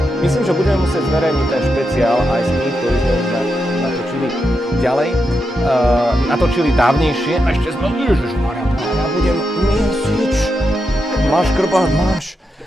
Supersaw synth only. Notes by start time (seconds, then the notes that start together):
Already playing: C#3 G#3 C4 D#4 F4
2.05 F3 G4 G#4
4.29 A#3 C4 F4
8.78 G#3 D#4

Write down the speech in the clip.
Myslím, že budeme muset zverejniť ten špeciál Ice King, ktorý sme už na, natočili ďalej. Uh, natočili dávnejšie a ešte sme, Ježiš Maria Boha, ja budem miesič máš krbát, máš.